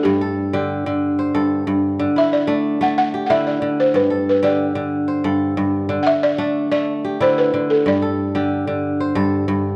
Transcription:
<<
  \new Staff \with { instrumentName = "Balafon" } { \time 12/8 \key g \major \tempo 4. = 123 g'4~ g'32 r1 r8. r32 | r8 e''8 d''4. fis''8 fis''8.~ fis''32 fis''32 e''8 d''4 c''8 | b'4 b'8 d''2. r4. | r16. fis''32 e''8 d''4. d''4. c''8 b'4 a'8 |
d''1~ d''4 r4 | }
  \new Staff \with { instrumentName = "Kora" } { \time 12/8 \key g \major r8 a'4 g'4. r8 c''8 a'4. r8 | r8 e'4 d'4. r8 g'8 e'4. r8 | r8 a'4 g'4. r8 c''8 a'4. r8 | r4. d'4. r8 g'8 e'4. r8 |
r8 a'4 g'4. r8 c''8 a'4. r8 | }
  \new Staff \with { instrumentName = "Kora" } { \clef bass \time 12/8 \key g \major g,4 r8 d4 d4 r8 g,4 g,4 | d4 r8 a4 a4 r8 d4 d4 | g,4 r8 d4 d4 r8 g,4 g,4 | d4 r8 a4 a4 r8 d4 d4 |
g,4 r8 d4 d4 r8 g,4 g,4 | }
>>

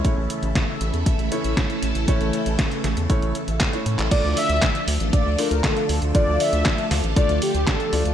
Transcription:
<<
  \new Staff \with { instrumentName = "Analog polysynth" } { \time 4/4 \key a \lydian \tempo 4 = 118 r1 | r1 | \key d \minor d''8 e''4 r8 d''8 bes'8 a'8. r16 | d''8 e''4 r8 d''8 g'8 a'8. r16 | }
  \new Staff \with { instrumentName = "Grand piano" } { \time 4/4 \key a \lydian <a cis' e' cis''>2~ <a cis' e' cis''>8 <a cis' e' cis''>4. | <a cis' e' cis''>2 <a cis' e' cis''>8 r8. <a cis' e' cis''>8. | \key d \minor <a d' f' d''>2~ <a d' f' d''>8 <a d' f' d''>4. | <a d' f' d''>2 <a d' f' d''>8 r4 <a d' f' d''>8 | }
  \new Staff \with { instrumentName = "String machine" } { \time 4/4 \key a \lydian <cis e a e' a'>1~ | <cis e a e' a'>1 | \key d \minor <d f a f' a'>1~ | <d f a f' a'>1 | }
  \new Staff \with { instrumentName = "Analog synth bass" } { \clef bass \time 4/4 \key a \lydian r16 a,,16 r16 a,,16 r8 a,,16 e,16 r16 a,,16 r16 a,,16 r8 a,,16 a,,16 | r16 a,,16 r16 a,,16 r8 a,,16 e,16 r16 a,,16 r16 a,,16 r8 a,16 a,,16 | \key d \minor r16 d,16 r16 d,16 r8 d,16 a,,16 r16 d,16 r16 d,16 r8 d,16 d,16 | r16 d,16 r16 d,16 r8 d,16 a,,16 r16 d,16 r16 d,16 r8 d,16 d,16 | }
  \new DrumStaff \with { instrumentName = "Drums" } \drummode { \time 4/4 <hh bd>8 hh16 hh16 <hh bd sn>8 hh16 hh16 <hh bd>16 hh16 hh16 hh16 <hh bd sn>16 hh16 hh16 hh16 | <hh bd>16 hh16 hh16 hh16 <hh bd sn>16 hh16 <hh sn>16 hh16 <hh bd>16 hh16 hh16 hh16 <hc hh bd sn>16 hh16 hh16 <hc hh>16 | <cymc hh bd>8 hho16 hh16 <hc hh bd sn>16 hh16 hho16 hh16 <hh bd>8 hho16 hh16 <hc hh bd sn>16 hh16 hho16 hh16 | <hh bd>8 hho16 hh16 <hc hh bd sn>16 hh16 <hho sn>16 hh16 <hh bd>16 hh16 hho16 hh16 <hc hh bd sn>16 hh16 hho16 hh16 | }
>>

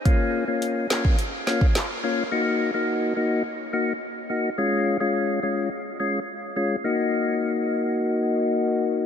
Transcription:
<<
  \new Staff \with { instrumentName = "Tonewheel organ" } { \time 4/4 \key ees \minor \tempo 4 = 106 <bes des' f'>8. <bes des' f'>8. <bes des' f'>8 r8 <bes des' f'>16 r8. <bes des' f'>16 r16 | <bes ees' ges'>8. <bes ees' ges'>8. <bes ees' ges'>8 r8 <bes ees' ges'>16 r8. <bes ees' ges'>16 r16 | <aes des' f'>8. <aes des' f'>8. <aes des' f'>8 r8 <aes des' f'>16 r8. <aes des' f'>16 r16 | <bes ees' ges'>1 | }
  \new DrumStaff \with { instrumentName = "Drums" } \drummode { \time 4/4 <hh bd>4 hh8 <hc sn>16 bd16 hh8 sn16 bd16 <hc hh sn>4 | r4 r4 r4 r4 | r4 r4 r4 r4 | r4 r4 r4 r4 | }
>>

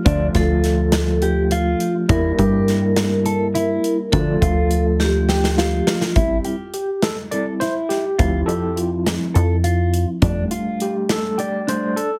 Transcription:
<<
  \new Staff \with { instrumentName = "Vibraphone" } { \time 7/8 \key d \minor \tempo 4 = 103 f'8 a'4. g'8 f'4 | bes'2.~ bes'8 | a'4. g'4. f'8 | r2. r8 |
r2. r8 | r2. r8 | }
  \new Staff \with { instrumentName = "Clean electric guitar" } { \time 7/8 \key d \minor d'8 f'4 r8 g'8 f'4 | e'8 g'4 r8 a'8 e'4 | d'8 f'4 r8 g'8 f'4 | e'8 g'4 r8 a'8 e'4 |
f'8 g'4 r8 a'8 f'4 | d'8 f'4 r8 g'8 d'4 | }
  \new Staff \with { instrumentName = "Tine electric piano" } { \time 7/8 \key d \minor << { <f a d' f'>2.~ <f a d' f'>8 | <g bes d' e'>2.~ <g bes d' e'>8 | <f a d' f'>2.~ <f a d' f'>8 | r4 g'8 a'8 d''8 c''8 g'8~ |
g'8 a'8 f'8 r2 | r4 g'8 a'8 d''8 c''8 a'8 | } \\ { r2. r8 | r2. r8 | r2. r8 | <g c' e'>8 r4. <g c' e'>8 r4 |
<f c' e'>2.~ <f c' e'>8 | <g a d'>2~ <g a d'>8 <g a d'>8 r8 | } >> }
  \new Staff \with { instrumentName = "Analog synth bass" } { \clef bass \time 7/8 \key d \minor d,8 d,2. | e,8 g,2. | d,8 d,2. | a,,8 r2. |
d,8 f,4. f,4. | f,8 r2. | }
  \new DrumStaff \with { instrumentName = "Drums" } \drummode { \time 7/8 <hh bd>8 <hh bd sn>8 <hh sn>8 <hh sn>8 hh8 hh8 hh8 | <hh bd>8 <hh bd>8 <hh sn>8 <hh sn>8 hh8 hh8 hh8 | <hh bd>8 <hh bd>8 hh8 sn8 sn16 sn16 sn8 sn16 sn16 | <hh bd>8 hh8 hh8 <hh sn>8 hh8 <hh sn>8 <hh sn>8 |
<hh bd>8 hh8 hh8 <hh sn>8 hh8 hh8 hh8 | <hh bd>8 hh8 hh8 <hh sn>8 hh8 hh8 hh8 | }
>>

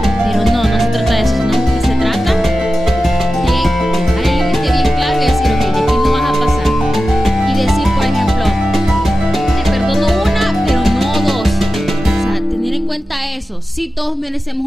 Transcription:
<<
  \new Staff \with { instrumentName = "Flute" } { \time 4/4 \key g \major \tempo 4 = 100 g''8 f''8 f''8 e''4 fis''8 g''16 e''16 fis''16 e''16~ | e''8. f''8. g''16 b''8. r8 a''16 f''16 g''16 fis''16~ | fis''8. g''8. a''16 c'''4~ c'''16 c'''16 g''16 a''16 g''16~ | g''8. a''16 b''16 g''16 a''16 g''4 b''16 g''16 e''16 fis''8 |
e''16 e''16 d''8 e''16 e''16 fis''16 g''4~ g''16 r4 | r1 | }
  \new Staff \with { instrumentName = "Cavaquinho" } { \time 4/4 \key g \major <g' bes' d'' f''>16 <bes' d'' f''>16 r16 <bes' d'' f''>16 <g' bes' d'' f''>16 <bes' d'' f''>8 <bes' d'' f''>16 <e' bes' c'' e''>16 <bes' c'' e''>16 <e' bes' c'' e''>16 <bes' c'' e''>8 <bes' c'' e''>16 r16 <bes' c'' e''>16 | <f' a' c'' e''>16 <a' c'' e''>16 r16 <a' c'' e''>16 <f' a' c'' e''>16 <a' c'' e''>8 <a' c'' e''>16 <f' a' c'' e''>16 <a' c'' e''>16 <f' a' c'' e''>16 <a' c'' e''>8 <a' c'' e''>16 r16 <a' c'' e''>16 | <d' a' c'' fis''>16 <a' c'' fis''>16 r16 <a' c'' fis''>16 <d' a' c'' fis''>16 <a' c'' fis''>8 <a' c'' fis''>16 <d' a' c'' fis''>16 <a' c'' fis''>16 <d' a' c'' fis''>16 <a' c'' fis''>8 <a' c'' fis''>16 r16 <a' c'' fis''>16 | <d' g' b' e''>16 <g' b' e''>16 r16 <g' b' e''>16 <d' g' b' e''>16 <g' b' e''>8 <g' b' e''>16 <d' g' b' e''>16 <g' b' e''>16 <d' g' b' e''>16 <g' b' e''>8 <g' b' e''>16 r16 <g' b' e''>16 |
<d' g' b' e''>16 <g' b' e''>16 r16 <g' b' e''>16 <d' g' b' e''>16 <g' b' e''>8 <g' b' e''>16 <d' g' b' e''>16 <g' b' e''>16 <d' g' b' e''>16 <g' b' e''>8 <g' b' e''>16 r16 <g' b' e''>16 | <d' g' b' e''>8 r2. r8 | }
  \new Staff \with { instrumentName = "Nylon-string guitar" } { \time 4/4 \key g \major << { <f bes d'>8 <f bes d'>8. <f bes d'>8 <g bes e'>8. <g bes e'>8. <g bes e'>8 <c' e' a'>16~ | <c' e' a'>16 <c' e' a'>8 <c' a'>8. <c' e' a'>8. <c' e' a'>8 <c' e' a'>8. <c' e' a'>8 | <c' fis' a'>8. <c' fis' a'>8 <c' fis' a'>8. <c' fis' a'>8. <c' fis' a'>8 <c' fis' a'>8. | <d' e' b'>16 r16 <d' e' b'>8. <d' e' b'>8. <d' e' b'>8 <d' e' b'>8 r16 <d' e' b'>8 <d' e' b'>16 |
<d' e' b'>16 r16 <d' e' b'>8 r16 <d' e' b'>8 <d' e' b'>16 <d' e' b'>8 <d' e' b'>8 r16 <d' e' b'>8 <d' e' b'>16~ | <d' e' b'>8 r2. r8 | } \\ { g,4 d4 c4 g,4 | f4 c4 f4 c4 | d4 a,4 d4 a,4 | g4 d4 g4 d4 |
g4 d4 g4 d4 | <g d' e' b'>8 r2. r8 | } >> }
  \new Staff \with { instrumentName = "Nylon-string guitar" } { \clef bass \time 4/4 \key g \major g,4 bes,4 c4 c8 g,16 fis,16 | f4 f4 f4 f8 ees8 | d4 d4 d4 d8 a,8 | g,4 g,4 g,4 g,8 d8 |
g,4 g,4 g,4 g,8 d8 | g,8 r2. r8 | }
  \new DrumStaff \with { instrumentName = "Drums" } \drummode { \time 4/4 <bd cymr ss>8 cymr16 <bd cymr ss>16 <bd cymr>16 ss16 cymr16 <bd cymr ss>16 <bd cymr>8 <cymr ss>16 <bd cymr>16 <bd cymr ss>8 <cymr ss>16 <bd cymr>16 | <bd cymr ss>8 cymr16 <bd cymr ss>16 <bd cymr>16 ss16 cymr16 <bd cymr ss>16 <bd cymr>8 <cymr ss>16 <bd cymr>16 <bd cymr ss>8 <cymr ss>16 <bd cymr>16 | <bd cymr ss>8 cymr16 <bd cymr ss>16 <bd cymr>16 ss16 cymr16 <bd cymr ss>16 <bd cymr>8 <cymr ss>16 <bd cymr>16 <bd cymr ss>8 <cymr ss>16 <bd cymr>16 | <bd cymr ss>8 cymr16 <bd cymr ss>16 <bd cymr>16 ss16 cymr16 <bd cymr ss>16 <bd cymr>8 <cymr ss>16 <bd cymr>16 <bd cymr ss>8 <cymr ss>16 <bd cymr>16 |
<bd cymr ss>8 cymr16 <bd cymr ss>16 <bd cymr>16 ss16 cymr16 <bd cymr ss>16 <bd sn>16 sn16 sn16 sn16 <bd sn>16 sn16 sn16 sn16 | <cymc bd>4 r4 r4 r4 | }
>>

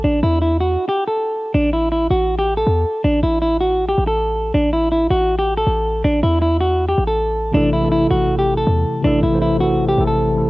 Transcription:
<<
  \new Staff \with { instrumentName = "Clean electric guitar" } { \time 4/4 \key a \dorian \tempo 4 = 160 d'8 e'8 e'8 fis'8. g'8 a'4~ a'16 | d'8 e'8 e'8 fis'8. g'8 a'4~ a'16 | d'8 e'8 e'8 fis'8. g'8 a'4~ a'16 | d'8 e'8 e'8 fis'8. g'8 a'4~ a'16 |
d'8 e'8 e'8 fis'8. g'8 a'4~ a'16 | d'8 e'8 e'8 fis'8. g'8 a'4~ a'16 | d'8 e'8 e'8 fis'8. g'8 a'4~ a'16 | }
  \new Staff \with { instrumentName = "Tine electric piano" } { \time 4/4 \key a \dorian r1 | r1 | r1 | r1 |
r1 | <c e a e' a'>8 r16 <c e a e' a'>4~ <c e a e' a'>16 r2 | <c e a e' a'>8 r16 <c e a e' c''>8 r16 <c e a e' a'>8 r8 <c e a e' a'>8 r8 <c e a e' a'>16 r16 | }
  \new Staff \with { instrumentName = "808-style bass" } { \clef bass \time 4/4 \key a \dorian a,,8 e,4. r2 | a,,4. a,,4. e,8 r8 | a,,8 a,,2 a,,4. | a,,4. a,,4. a,,4 |
a,,8 e,2 a,,4. | a,,4. a,,4. e,8 r8 | a,,8 a,,2 a,,4. | }
>>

